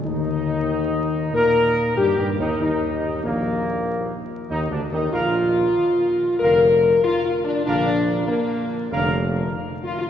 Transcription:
0.04 D#2 D#3 D#4
1.33 A#2 A#3 A#4
1.97 G2 G3 G4
2.18 G2 G3 G4
2.38 D#2 D#3 D#4
2.60 D#2 D#3 D#4
3.23 A#1 A#2 A#3
4.50 D#2 D#3 D#4
4.71 D2 D3 D4
4.92 D#2 D#3 D#4
5.13 A#1 D3 A#3 F4 A#4 F5
6.40 F1 D3 A#3 A#4 F5
7.04 F4
7.25 F4
7.45 D4
7.65 A#1 D3 A#3 D4 A#4 F5
8.28 A#3
8.90 F1 D3 A#3 A#4 F5
9.83 F4
9.99 F4

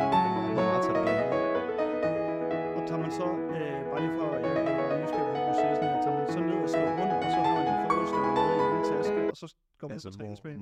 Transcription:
Already playing: C#3
0.01 C#4 G#5
0.12 F#3 A5
0.25 F#4
0.36 E4
0.47 A3
0.58 F#3 C#5
0.71 F#4
0.83 E4
0.95 A#3 D#5
1.07 B3 E5
1.19 G#4 D#5
1.32 E4 C#5
1.43 B3
1.55 B3 B4
1.68 A4
1.78 D#4 D#5
1.92 B3
2.03 E3 D#5
2.15 G#4
2.28 E4
2.41 B3
2.51 E3 E5
2.65 G#4
2.76 E4
2.89 B3
3.01 E3
3.12 G#4
3.25 E4
3.37 B3
3.49 E3
3.61 E4
3.73 G#4
3.85 B3
3.97 E3 B4
4.08 E4
4.20 G#4
4.32 B3 D#5
4.44 E3 C#5
4.55 E4 D#5
4.66 G#4 E5
4.78 B3 C#5
4.90 B3 D#5
5.03 D#4
5.13 A4 G#5
5.26 B3
5.35 B3 F#5
5.47 D#4
5.58 A4 E5
5.72 B3
5.82 B3 F#5
5.95 D#4
6.06 A4
6.17 B3
6.28 E3
6.41 E4
6.52 G#4
6.63 B3
6.74 E3 E5
6.87 E4 G#5
6.98 G#4 F#5
7.10 B3 G#5
7.22 E3 F#5
7.33 E4 G#5
7.44 G#4 A5
7.56 B3 F#5
7.67 G#3 G#5
7.78 E4
7.90 B4 C#6
8.02 B3
8.13 G#3 B5
8.24 E4 G#5
8.36 B4 A5
8.49 B3
8.59 G#3 B5
8.72 E4
8.83 B4
8.94 B3
9.05 G#3
9.17 E4

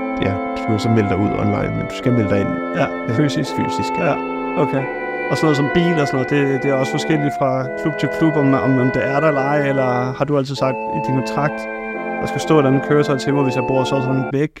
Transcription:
Already playing: A2 C4 E4 A4 G5
0.22 F5
0.69 G2
1.57 E5
2.02 F2 C4 F4 A4 D5
3.44 E2 C4 F4 A4 A5
4.34 A5
4.78 D2 B3 F4 B4 G5
5.68 F5
6.16 G5
6.63 A3
7.13 F5
7.60 E2 G#3 E4 B4 E5
10.56 A2 A5
11.03 A3 E4 C5
11.48 G5
11.94 F2 A3 F4 C5
12.40 A3 F4 C5
12.85 F5
13.29 D2 A5
13.75 A3 F4 F5
14.19 G5

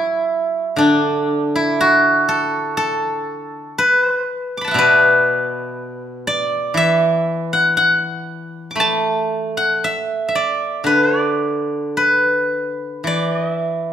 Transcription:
Already playing: F#3 E4 F#4 A4
0.76 D3 D4
1.56 E4
1.81 F#4
2.29 A4
2.77 A4
3.78 B4
4.57 B5 D6
4.64 F#5 A5
4.71 B2 E5
4.75 B4 D5
6.27 D5
6.74 E3 E5
7.53 F#5
7.77 F#5
8.71 D6
8.76 A3 B5
8.80 A5
9.57 F#5
9.84 E5
10.29 E5
10.35 D5
10.84 D3 B4
11.19 D5
11.97 B4
13.04 E3 D5
13.36 D#5
13.53 E5

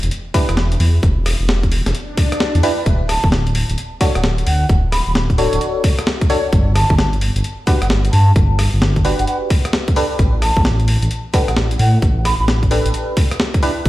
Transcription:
0.03 E1, closed hi-hat
0.11 closed hi-hat
0.34 D4 E4 G4 B4, kick, open hi-hat
0.49 E1, cross-stick, closed hi-hat
0.57 snare
0.72 closed hi-hat
0.80 E2, open hi-hat
1.03 E1, kick, closed hi-hat
1.26 cross-stick, open hi-hat
1.41 E1
1.49 snare
1.63 kick, closed hi-hat
1.72 open hi-hat
1.86 E1, snare, closed hi-hat
1.95 closed hi-hat, swell
2.17 kick, open hi-hat
2.32 cross-stick, closed hi-hat
2.40 snare
2.55 E2, closed hi-hat
2.63 D4 E4 G4 B4, open hi-hat
2.86 D1, kick, closed hi-hat
3.09 A5, cross-stick, open hi-hat
3.24 D1, kick
3.32 snare
3.47 closed hi-hat
3.55 open hi-hat
3.70 D1, closed hi-hat
3.78 closed hi-hat
4.01 D4 F#4 A4 C#5 F#5, kick, open hi-hat
4.15 D1 F#5, cross-stick, closed hi-hat
4.24 snare
4.38 closed hi-hat
4.46 D2 F#5, open hi-hat
4.69 D1, kick, closed hi-hat
4.92 B5, cross-stick, open hi-hat
5.07 D1 B5
5.15 snare
5.30 kick, closed hi-hat
5.38 D4 F#4 A4 C#5, open hi-hat
5.53 D1, closed hi-hat
5.61 closed hi-hat
5.84 kick, open hi-hat
5.99 cross-stick, closed hi-hat
6.07 snare
6.21 kick, closed hi-hat
6.30 D4 F#4 A4 C#5, open hi-hat
6.53 G1, kick, closed hi-hat
6.75 A5, cross-stick, open hi-hat
6.90 G1, kick
6.98 snare
7.13 closed hi-hat
7.21 open hi-hat
7.36 G1, closed hi-hat
7.44 closed hi-hat
7.67 D4 F#4 G4 B4 F#5, kick, open hi-hat
7.82 G1 F#5, cross-stick, closed hi-hat
7.90 snare
8.05 closed hi-hat
8.13 G2 A5, open hi-hat
8.36 G1, kick, closed hi-hat
8.59 cross-stick, open hi-hat
8.73 G1
8.82 snare
8.96 kick, closed hi-hat
9.05 D4 F#4 G4 B4, open hi-hat
9.19 G1 F#5, closed hi-hat
9.27 F#5, closed hi-hat
9.50 kick, open hi-hat
9.65 cross-stick, closed hi-hat
9.73 snare
9.88 kick, closed hi-hat
9.96 D4 G4 A4 B4, open hi-hat
10.19 A1, kick, closed hi-hat
10.42 A5, cross-stick, open hi-hat
10.57 A1, kick
10.65 snare
10.80 closed hi-hat
10.88 open hi-hat
11.02 A1, closed hi-hat
11.11 closed hi-hat
11.34 D4 G4 A4 B4 F#5, kick, open hi-hat
11.48 A1 F#5, cross-stick, closed hi-hat
11.57 snare
11.71 closed hi-hat
11.79 A2 F#5, open hi-hat
12.02 A1, kick, closed hi-hat
12.25 B5, cross-stick, open hi-hat
12.40 A1 B5
12.48 snare
12.63 kick, closed hi-hat
12.71 D4 G4 A4 B4, open hi-hat
12.86 A1, closed hi-hat
12.94 closed hi-hat
13.17 kick, open hi-hat
13.31 cross-stick, closed hi-hat
13.40 snare
13.54 kick, closed hi-hat
13.63 D4 E4 G4 B4, open hi-hat

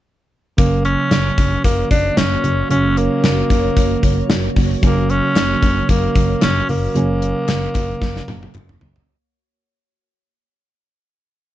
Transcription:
0.57 F#1 C#3 F#3 A#3 C#4 F#4 C#5, kick, closed hi-hat
0.85 C#4, closed hi-hat
1.11 F#1, snare, closed hi-hat
1.38 F#1, kick, closed hi-hat
1.64 F#1 A#3, kick, closed hi-hat
1.91 F#1 D4, kick, closed hi-hat
2.17 F#1 C#4, snare, closed hi-hat
2.44 F#1, closed hi-hat
2.69 F#1 C#3 F#3 A#3 C#4, closed hi-hat
2.97 A#3, closed hi-hat
3.24 F#1, snare, closed hi-hat
3.50 F#1, kick, closed hi-hat
3.77 F#1, kick, closed hi-hat
4.03 F#1, kick, closed hi-hat
4.29 F#1, snare, closed hi-hat
4.56 F#1, kick, open hi-hat
4.81 F#1 C#3 F#3 A#3 C#4, kick, closed hi-hat
5.09 C#4, closed hi-hat
5.36 F#1, snare, clap, closed hi-hat
5.62 F#1, kick, closed hi-hat
5.89 F#1 A#3, kick, closed hi-hat
6.15 F#1, kick, closed hi-hat
6.42 F#1 C#4, snare, clap, closed hi-hat
6.69 F#1 A#3, open hi-hat
6.94 F#1 C#3 F#3 A#3 C#4, closed hi-hat
7.22 closed hi-hat
7.48 F#1, snare, clap, closed hi-hat
7.75 F#1, kick, clap, closed hi-hat
8.02 F#1, kick, snare
8.16 snare
8.28 F#1, high tom
8.43 high tom
8.55 F#1, clap, mid tom
8.69 mid tom
8.81 F#1, floor tom
8.96 floor tom

